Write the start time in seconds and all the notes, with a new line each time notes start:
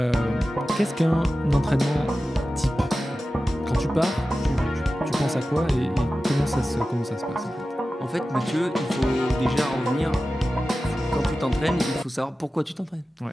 0.13 C#2 B3 C#4 D#4 F4 A#4, kick, closed hi-hat
0.41 muted clean electric guitar stroke, kick, closed hi-hat
0.56 C#3 B3
0.68 C#3 G#3, snare, clap, closed hi-hat, tambourine
0.97 muted clean electric guitar stroke, closed hi-hat
1.12 C#2 A#3
1.25 D#2, muted clean electric guitar stroke, kick, closed hi-hat
1.52 C#2 C#4, kick, closed hi-hat
1.67 G#3, closed hi-hat
1.80 snare, clap, closed hi-hat, tambourine
1.95 B1
2.08 B1 A#3, open hi-hat
2.23 C2
2.36 C#2 C#4, kick, closed hi-hat
2.64 muted clean electric guitar stroke, kick, closed hi-hat
2.78 C#3 B3
2.91 C#3 G#3, snare, clap, closed hi-hat, tambourine
3.19 muted clean electric guitar stroke, closed hi-hat
3.34 C#2 A#3
3.47 D#2, muted clean electric guitar stroke, kick, closed hi-hat
3.75 C#2 C#4, kick, closed hi-hat
3.90 G#3
4.02 snare, clap, closed hi-hat, tambourine
4.17 B1
4.30 C#2 A#3, open hi-hat
4.45 D2, kick
4.57 D#2 C#4 D#4 F4 F#4 A4, kick, closed hi-hat
4.66 A#4
4.86 muted clean electric guitar stroke, kick, closed hi-hat
5.01 D#3 C#4
5.13 D#3 G#3, snare, clap, closed hi-hat, tambourine
5.41 muted clean electric guitar stroke, closed hi-hat
5.56 D#2 A#3, closed hi-hat
5.69 F#2, muted clean electric guitar stroke, kick, closed hi-hat
5.97 D#2 C#4, kick, closed hi-hat
6.12 G#3
6.24 snare, clap, closed hi-hat, tambourine
6.39 C#2
6.52 C#2 A#3, open hi-hat
6.67 D2
6.80 D#4
7.08 muted clean electric guitar stroke
7.23 C#4
7.36 G#3
7.64 muted clean electric guitar stroke
7.78 A#3
7.92 muted clean electric guitar stroke
8.19 A#3
8.35 G#3
8.48 snare
8.75 F#3, snare
8.90 snare
9.02 C#2 D#3 B3 C#4 D#4 F4 A#4 F5, kick, crash
9.30 muted clean electric guitar stroke, kick, closed hi-hat
9.45 C#2 D#4
9.57 snare, clap, closed hi-hat, tambourine
9.73 C#3
9.86 B3, closed hi-hat
10.00 C#2
10.14 C#2 C#4, kick, closed hi-hat
10.41 B1, muted clean electric guitar stroke, kick, closed hi-hat
10.56 D#4
10.69 B3, snare, clap, closed hi-hat, tambourine
10.84 G#1, muted clean electric guitar stroke
10.97 B1, open hi-hat
11.12 C2 D#4
11.25 C#2 C#4, kick, closed hi-hat
11.52 muted clean electric guitar stroke, kick, closed hi-hat
11.68 C#2 D#4
11.80 muted slap bass stroke, snare, clap, closed hi-hat, tambourine
11.95 C#3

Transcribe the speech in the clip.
Qu'est-ce qu'un entraînement type? Quand tu pars, tu, tu, tu penses à quoi et, et, comment, ça se, comment ça se passe en fait? En fait, Mathieu, il faut déjà revenir quand tu t'entraînes, il faut savoir pourquoi tu t'entraînes.